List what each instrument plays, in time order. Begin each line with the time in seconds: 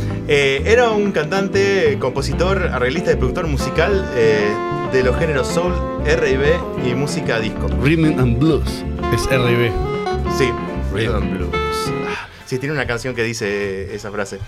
Already playing: tonewheel organ E3 G3 B3 D4
0.10 fingered electric bass A1, clean electric guitar G3
0.42 clean electric guitar A3
0.58 fingered electric bass E2, tonewheel organ E3 G3 B3 D4, muted clean electric guitar stroke
0.66 tonewheel organ E4
0.74 clean electric guitar G3 B3 D4 A4
0.90 clean electric guitar G3 B3 D4 B4
1.06 clean electric guitar A3
1.21 tonewheel organ E3 G3 B3 D4
1.37 clean electric guitar F3
1.54 fingered electric bass A2, clean electric guitar G3 B3 D4 A4, muted clean electric guitar stroke
1.85 fingered electric bass A2, clean electric guitar G3 B3 D4 A4
1.99 tonewheel organ E3 G3 B3 C4, muted clean electric guitar stroke
2.07 tonewheel organ D4
2.18 fingered electric bass B1
2.32 fingered electric bass C2, clean electric guitar F3 G3 B3 D4 A4
2.49 fingered electric bass C#2, clean electric guitar G3
2.64 fingered electric bass D2, clean electric guitar F#3
2.95 tonewheel organ F#3 A3 C4 F4, clean electric guitar F#3 A3 C4 F4 A4
3.13 fingered electric bass C2, muted clean electric guitar stroke
3.45 fingered electric bass C2
3.58 tonewheel organ F#3 A3 C4 F#4, clean electric guitar F#3 A3 C4 F4 A4, tenor saxophone C4
3.76 fingered electric bass D2
3.91 fingered electric bass D2, clean electric guitar F3, tenor saxophone D4
4.09 muted clean electric guitar stroke
4.22 fingered electric bass D3, clean electric guitar F#3 C4 F4 A4
4.38 tonewheel organ F#3 A3 C4 F4, clean electric guitar F#3, tenor saxophone F4
4.54 muted clean electric guitar stroke
4.71 fingered electric bass D3
4.85 clean electric guitar F#3, tenor saxophone D4
5.02 fingered electric bass C#2, tonewheel organ F#3 A3 C4 F4, clean electric guitar A3
5.17 fingered electric bass D2, clean electric guitar F#3
5.36 tenor saxophone A3
5.49 clean electric guitar F#3 A3 C4 F4 A4, tenor saxophone C4
5.66 fingered electric bass C2, muted clean electric guitar stroke
5.81 tonewheel organ F#3 A3 C4 F4
5.98 fingered electric bass C2, tenor saxophone D4
6.12 clean electric guitar F#3 A3 C4 F4 B4
6.31 fingered electric bass D2
6.45 fingered electric bass D2, clean electric guitar F3, tenor saxophone C4
6.61 tonewheel organ F#3 A3 C4 F4, tenor saxophone G#3, muted clean electric guitar stroke
6.69 tonewheel organ F#4
6.77 fingered electric bass D3, clean electric guitar F#3 C4 F4 B4, tenor saxophone A3
6.93 clean electric guitar F#3
7.07 clean electric guitar F#3 C4 F4 A4, tenor saxophone D4, muted clean electric guitar stroke
7.25 fingered electric bass D3, tonewheel organ F#3 A3 C4 D4
7.40 clean electric guitar F#3
7.56 fingered electric bass C#2, clean electric guitar A3
7.72 fingered electric bass D2, clean electric guitar F#3
8.03 tonewheel organ F#3 A3 C4 F4, clean electric guitar F#3 A3 C4 F4 A4
8.20 fingered electric bass C2, muted clean electric guitar stroke
8.53 fingered electric bass C2
8.65 tonewheel organ F#3 A3 C4 F4, clean electric guitar F#3 A3 C4 F4 A4
8.85 fingered electric bass D2
8.99 fingered electric bass D2, clean electric guitar F3, tenor saxophone F4
9.16 muted clean electric guitar stroke
9.22 tenor saxophone G#4
9.31 fingered electric bass D3, clean electric guitar F#3 C4 F4 A4
9.43 tenor saxophone F4
9.47 clean electric guitar F#3, tonewheel organ F#3 A3 C4 F4
9.63 tenor saxophone F#4, muted clean electric guitar stroke
9.81 fingered electric bass D3, tenor saxophone G#4
9.94 clean electric guitar F#3
10.06 tenor saxophone F#4
10.11 fingered electric bass C#2, tonewheel organ F#3 A3 C4 F4, clean electric guitar A3
10.26 fingered electric bass D2, clean electric guitar F#3, tenor saxophone F4
10.58 clean electric guitar F#3 A3 C4 F4 A4
10.68 tenor saxophone D4
10.74 fingered electric bass C2, muted clean electric guitar stroke
10.90 tonewheel organ F#3 A3 C4 D4
10.98 tonewheel organ F4
11.08 fingered electric bass C2
11.21 clean electric guitar F#3 A3 C4 F4 B4
11.39 fingered electric bass D2
11.53 fingered electric bass D2, clean electric guitar F3, tenor saxophone A4
11.70 tonewheel organ F#3 A3 C4 F4, muted clean electric guitar stroke
11.85 fingered electric bass D3, clean electric guitar F#3 C4 F4 B4, tenor saxophone G#4
12.03 clean electric guitar F#3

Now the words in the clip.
Eh, era un cantante, compositor, arreglista y productor musical eh, de los géneros soul, R&B y música disco. Rhythm and Blues. Es RB. Sí. Rhythm and Blues. Ah, Sí, tiene una canción que dice esa frase.